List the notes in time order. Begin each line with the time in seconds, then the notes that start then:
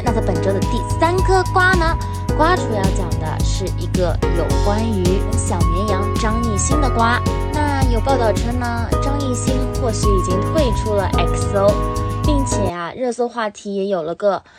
Already playing: G#3
0.07 G#1 G#2 B2 B3 D#4 G#4 B4, kick, closed hi-hat, shaker
0.22 shaker
0.35 B3 D#4 G#4 B4, closed hi-hat
0.50 shaker
0.62 B5, kick, snare, closed hi-hat, shaker
0.77 shaker
0.89 G#1, closed hi-hat, floor tom, shaker
1.04 snare, shaker
1.18 B5, kick, closed hi-hat, shaker
1.33 shaker
1.46 G#1, closed hi-hat, shaker
1.60 C#6, closed hi-hat, shaker
1.73 B1 B5, kick, snare, closed hi-hat, shaker
1.87 floor tom, shaker
2.01 F#1, closed hi-hat
2.14 closed hi-hat, shaker
2.29 G#1 G#2 B3 C#4 D#4 G#4 B4, kick, closed hi-hat, shaker
2.43 shaker
2.57 B3 D#4 G#4 C#5, closed hi-hat
2.71 shaker
2.84 kick, snare, closed hi-hat, shaker
2.99 shaker
3.11 G#1, closed hi-hat, floor tom, shaker
3.26 snare, shaker
3.39 kick, closed hi-hat, shaker
3.55 shaker
3.67 G#1, closed hi-hat, shaker
3.81 closed hi-hat, shaker
3.94 kick, snare, closed hi-hat, shaker
4.09 floor tom, shaker
4.22 F#1 A#2 C#4 F#4 G#4 A#4, kick, closed hi-hat
4.35 shaker
4.50 F#1 A#2 G#3 C#4 F#4 G#4 A#4 C#5 A#5, kick, closed hi-hat, crash, shaker
4.64 shaker
4.78 closed hi-hat
4.92 shaker
5.05 C#4 F#4 G#4 A#4 C#5, kick, snare, closed hi-hat, shaker
5.20 shaker
5.32 F#1, closed hi-hat, floor tom, shaker
5.47 snare, shaker
5.61 C#6, kick, closed hi-hat, shaker
5.76 shaker
5.88 F#1 C#4 F#4 G#4 A#4 C#5, closed hi-hat
6.03 shaker
6.15 A#1 C#6, kick, snare, closed hi-hat, shaker
6.30 floor tom, shaker
6.43 E1, closed hi-hat, shaker
6.56 floor tom, shaker
6.71 F#1 F#3 C#4 F#4 G#4 A#4 E5 D#6, kick, closed hi-hat, shaker
6.85 shaker
6.99 C#6, closed hi-hat
7.13 shaker
7.26 C#4 F#4 G#4 A#4 C#5 A#5, kick, snare, closed hi-hat, shaker
7.40 shaker
7.53 F#1 A#5, closed hi-hat, floor tom, shaker
7.67 snare, shaker
7.81 kick, closed hi-hat, shaker
7.96 shaker
8.09 F#1 C#4 F#4 G#4 A#4 C#5, closed hi-hat
8.24 shaker
8.36 kick, snare, closed hi-hat, shaker
8.51 floor tom, shaker
8.64 closed hi-hat, shaker
8.77 floor tom, shaker
8.92 G#1 G#2 B2 G#3 B3 D#4 G#4 B4 D#5 D#6, kick, closed hi-hat, shaker
9.06 shaker
9.20 closed hi-hat
9.34 shaker
9.47 B3 D#4 G#4 B4 D#5, kick, snare, closed hi-hat, shaker
9.61 shaker
9.74 G#1, closed hi-hat, floor tom, shaker
9.89 snare, shaker
10.02 C#6, kick, closed hi-hat, shaker
10.18 shaker
10.30 G#1 B3 D#4 G#4 B4 C#5, closed hi-hat
10.45 shaker
10.57 B1 B5, kick, snare, closed hi-hat, shaker
10.72 floor tom, shaker
10.85 F#1, closed hi-hat, shaker
10.98 floor tom, shaker
11.13 G#1 G#2 B3 D#4 G#4 A#4 F#5 D#6, kick, closed hi-hat, shaker
11.20 B4
11.27 shaker
11.41 closed hi-hat, floor tom
11.55 shaker
11.68 B3 D#4 G#4 B4 D#5 C#6, kick, snare, closed hi-hat, shaker
11.83 shaker
11.95 G#1, closed hi-hat, floor tom, shaker
12.10 snare, shaker
12.24 B5, kick, closed hi-hat, shaker
12.39 shaker
12.51 G#1 B3 D#4 G#4 B4 D#5, closed hi-hat
12.66 shaker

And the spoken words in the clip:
那在本周的第三颗瓜呢，瓜主要讲的是一个有关于小绵羊张艺兴的瓜。那有报道称呢，张艺兴或许已经退出了 XO。并且啊，热搜话题也有了个